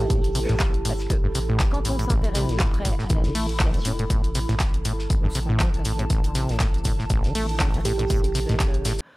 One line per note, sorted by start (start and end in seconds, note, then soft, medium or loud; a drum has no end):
0.00 9.01 E4 medium
0.00 9.01 A4 medium
0.00 0.67 A5 medium
0.10 0.46 A1 loud
0.10 0.22 A2 medium
0.10 kick loud
0.10 closed hi-hat medium
0.10 shaker medium
0.24 closed hi-hat soft
0.35 0.40 C3 medium
0.35 open hi-hat loud
0.35 shaker medium
0.49 0.82 A1 medium
0.49 0.55 A2 loud
0.49 snare soft
0.49 closed hi-hat soft
0.60 kick loud
0.60 snare loud
0.60 clap loud
0.60 closed hi-hat medium
0.60 shaker medium
0.64 4.67 B5 medium
0.74 closed hi-hat soft
0.85 1.07 G1 medium
0.85 0.93 A2 medium
0.85 open hi-hat medium
0.85 shaker medium
0.99 snare soft
1.10 1.32 A1 medium
1.10 1.15 A1 medium
1.10 kick loud
1.10 closed hi-hat medium
1.10 shaker medium
1.24 1.28 G2 loud
1.35 1.71 A1 medium
1.35 1.40 C3 medium
1.35 open hi-hat loud
1.35 shaker medium
1.49 1.62 A2 loud
1.60 1.65 A3 loud
1.60 kick loud
1.60 snare loud
1.60 clap loud
1.60 closed hi-hat medium
1.60 shaker medium
1.74 2.07 A1 medium
1.74 closed hi-hat soft
1.85 1.93 A2 medium
1.85 open hi-hat loud
1.85 shaker medium
1.99 2.05 A2 medium
1.99 closed hi-hat medium
2.10 2.22 A1 loud
2.10 2.46 A1 loud
2.10 kick loud
2.10 closed hi-hat medium
2.10 shaker medium
2.24 closed hi-hat soft
2.35 2.51 C3 medium
2.35 snare medium
2.35 open hi-hat loud
2.35 shaker medium
2.49 2.82 A1 medium
2.49 2.58 A2 medium
2.49 snare soft
2.49 closed hi-hat soft
2.60 2.68 A2 medium
2.60 kick loud
2.60 snare loud
2.60 clap loud
2.60 closed hi-hat medium
2.60 shaker medium
2.74 closed hi-hat soft
2.85 3.07 G1 medium
2.85 2.93 A2 medium
2.85 kick medium
2.85 open hi-hat loud
2.85 shaker medium
2.99 3.05 A2 medium
2.99 snare soft
3.09 3.26 A1 loud
3.09 3.32 A1 medium
3.09 kick loud
3.09 closed hi-hat medium
3.09 shaker medium
3.24 3.33 E3 medium
3.24 snare soft
3.24 closed hi-hat soft
3.35 3.71 A1 medium
3.35 3.47 A3 medium
3.35 open hi-hat loud
3.35 open hi-hat medium
3.49 closed hi-hat soft
3.60 3.76 A1 medium
3.60 kick loud
3.60 snare loud
3.60 clap loud
3.60 closed hi-hat medium
3.60 shaker medium
3.74 4.07 E1 medium
3.74 3.80 A3 medium
3.74 closed hi-hat soft
3.85 3.93 A2 medium
3.85 open hi-hat loud
3.85 shaker medium
3.99 4.05 A2 medium
3.99 closed hi-hat soft
4.10 4.46 A1 loud
4.10 4.22 A2 medium
4.10 kick loud
4.10 closed hi-hat medium
4.10 shaker medium
4.24 closed hi-hat soft
4.35 4.40 C3 medium
4.35 open hi-hat loud
4.35 shaker medium
4.49 4.82 A1 medium
4.49 4.55 A2 loud
4.49 snare soft
4.49 closed hi-hat soft
4.60 kick loud
4.60 snare loud
4.60 clap loud
4.60 closed hi-hat medium
4.60 shaker medium
4.64 8.67 A5 medium
4.74 closed hi-hat soft
4.85 5.07 G1 medium
4.85 4.93 A2 medium
4.85 open hi-hat medium
4.85 shaker medium
4.99 snare soft
5.10 5.15 A1 medium
5.10 5.32 A1 medium
5.10 kick loud
5.10 closed hi-hat medium
5.10 shaker medium
5.24 5.28 G2 loud
5.35 5.71 A1 medium
5.35 5.40 C3 medium
5.35 open hi-hat loud
5.35 shaker medium
5.49 5.62 A2 loud
5.59 5.65 A3 loud
5.59 kick loud
5.59 snare loud
5.59 clap loud
5.59 closed hi-hat medium
5.59 shaker medium
5.74 6.07 A1 medium
5.74 closed hi-hat soft
5.85 5.93 A2 medium
5.85 open hi-hat medium
5.85 shaker medium
5.99 6.05 A2 medium
5.99 closed hi-hat soft
6.10 6.22 A1 loud
6.10 6.46 A1 loud
6.10 kick loud
6.10 closed hi-hat medium
6.10 shaker medium
6.24 closed hi-hat soft
6.24 closed hi-hat medium
6.35 6.51 C3 medium
6.35 snare soft
6.35 open hi-hat loud
6.35 shaker medium
6.49 6.82 A1 medium
6.49 6.58 A2 medium
6.49 snare soft
6.49 closed hi-hat soft
6.60 6.68 A2 medium
6.60 kick loud
6.60 snare loud
6.60 clap loud
6.60 closed hi-hat medium
6.60 shaker medium
6.74 closed hi-hat soft
6.84 7.07 G1 medium
6.84 6.93 A2 medium
6.84 kick medium
6.84 open hi-hat medium
6.84 shaker medium
6.99 7.05 A2 medium
6.99 snare soft
7.10 7.26 A1 loud
7.10 7.32 A1 medium
7.10 kick loud
7.10 closed hi-hat medium
7.10 shaker medium
7.24 7.33 E3 medium
7.24 snare soft
7.24 closed hi-hat soft
7.35 7.71 A1 medium
7.35 7.47 A3 medium
7.35 open hi-hat medium
7.35 open hi-hat loud
7.49 closed hi-hat soft
7.60 7.76 A1 medium
7.60 kick loud
7.60 snare loud
7.60 clap loud
7.60 closed hi-hat medium
7.60 shaker medium
7.74 8.07 A1 medium
7.74 7.80 A3 medium
7.74 closed hi-hat soft
7.85 7.93 A2 medium
7.85 7.94 G4 medium
7.85 open hi-hat medium
7.85 shaker medium
7.99 8.05 A2 medium
7.99 8.06 G4 medium
7.99 closed hi-hat medium
8.10 8.46 A1 loud
8.10 8.22 A2 medium
8.10 kick loud
8.10 closed hi-hat medium
8.10 shaker medium
8.24 closed hi-hat medium
8.35 8.40 C3 medium
8.35 open hi-hat loud
8.35 shaker medium
8.49 8.82 A1 medium
8.49 8.55 A2 loud
8.49 snare soft
8.49 closed hi-hat soft
8.60 kick loud
8.60 snare loud
8.60 clap loud
8.60 closed hi-hat medium
8.60 shaker medium
8.64 9.01 D5 medium
8.74 closed hi-hat soft
8.85 9.01 G1 medium
8.85 8.93 A2 medium
8.85 snare loud
8.85 open hi-hat medium
8.85 shaker medium